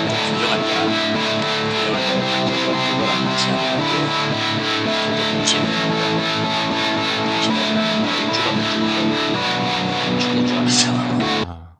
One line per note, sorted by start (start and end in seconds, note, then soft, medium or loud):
0.06 0.60 D2 medium
0.06 0.59 A2 medium
0.06 0.34 D3 loud
0.06 0.33 A3 loud
0.06 0.33 E4 loud
0.33 0.60 D3 medium
0.33 0.60 A3 medium
0.33 0.62 E4 medium
0.60 1.14 A2 medium
0.60 0.88 D3 medium
0.60 0.87 A3 medium
0.60 0.87 E4 medium
0.87 1.14 D3 medium
0.87 1.14 A3 medium
0.87 1.15 E4 medium
1.14 1.67 D2 medium
1.14 1.67 A2 loud
1.14 1.41 D3 medium
1.14 1.41 A3 loud
1.14 1.40 E4 loud
1.41 1.93 D3 medium
1.41 1.93 A3 medium
1.41 1.95 E4 medium
1.93 2.47 C3 medium
1.93 2.47 G3 medium
1.93 2.21 C4 medium
1.93 2.21 E4 loud
1.93 2.20 G4 loud
1.93 2.19 C5 loud
2.20 2.46 C4 medium
2.20 2.48 E4 medium
2.20 2.47 G4 medium
2.20 2.48 C5 medium
2.47 2.73 C4 medium
2.47 2.74 E4 medium
2.47 2.72 G4 medium
2.47 2.72 C5 medium
2.73 2.99 C4 medium
2.73 3.00 E4 medium
2.73 3.00 G4 medium
2.73 3.00 C5 medium
2.99 3.53 C3 medium
2.99 3.53 G3 medium
2.99 3.26 C4 loud
2.99 3.26 E4 medium
2.99 3.25 G4 loud
2.99 3.24 C5 loud
3.25 3.78 C4 soft
3.25 3.80 E4 medium
3.25 3.78 G4 medium
3.25 3.77 C5 medium
3.79 4.32 D2 medium
3.79 4.30 A2 medium
3.79 4.06 D3 loud
3.79 4.06 A3 loud
3.79 4.05 E4 loud
4.05 4.31 D3 medium
4.05 4.33 A3 medium
4.05 4.33 E4 medium
4.31 4.85 A2 medium
4.31 4.60 D3 medium
4.31 4.59 A3 medium
4.31 4.58 E4 medium
4.58 4.85 D3 medium
4.58 4.86 A3 medium
4.58 4.87 E4 medium
4.85 5.39 D2 medium
4.85 5.39 A2 loud
4.85 5.12 D3 loud
4.85 5.11 A3 loud
4.85 5.10 E4 loud
5.11 5.64 D3 medium
5.11 5.64 A3 medium
5.11 5.65 E4 medium
5.63 6.17 A2 medium
5.63 6.70 E3 loud
5.63 5.92 A3 medium
5.63 5.91 C#4 loud
5.63 5.91 E4 loud
5.63 5.90 A4 medium
5.90 6.17 A3 medium
5.90 6.17 C#4 medium
5.90 6.18 E4 medium
5.90 6.19 A4 medium
6.17 6.44 A3 medium
6.17 6.44 C#4 medium
6.17 6.43 E4 medium
6.17 6.43 A4 medium
6.44 6.70 A3 medium
6.44 6.70 C#4 medium
6.44 6.71 E4 medium
6.44 6.71 A4 medium
6.70 7.24 A2 loud
6.70 7.24 E3 loud
6.70 6.97 A3 medium
6.70 6.97 C#4 loud
6.70 6.96 E4 loud
6.70 6.95 A4 loud
6.97 7.49 A3 medium
6.97 7.49 C#4 medium
6.97 7.49 E4 medium
6.97 7.48 A4 medium
7.49 8.03 D2 medium
7.49 8.02 A2 medium
7.49 7.76 D3 loud
7.49 7.75 A3 loud
7.49 7.75 E4 medium
7.76 8.03 D3 medium
7.76 8.03 A3 medium
7.76 8.04 E4 medium
8.03 8.55 A2 medium
8.03 8.30 D3 medium
8.03 8.29 A3 medium
8.03 8.28 E4 medium
8.29 8.55 D3 medium
8.29 8.55 A3 medium
8.29 8.56 E4 medium
8.55 9.08 D2 medium
8.55 9.09 A2 loud
8.55 8.82 D3 loud
8.55 8.81 A3 loud
8.55 8.80 E4 medium
8.82 9.34 D3 medium
8.82 9.34 A3 medium
8.82 9.33 E4 medium
9.34 11.18 B2 medium
9.34 11.18 F#3 loud
9.34 11.18 B3 loud
9.34 11.18 D4 medium
9.34 11.19 F#4 loud
9.34 11.19 B4 loud
11.20 11.44 D2 medium
11.20 11.44 A2 medium
11.20 11.44 D3 loud
11.20 11.44 A3 loud
11.20 11.44 F#4 loud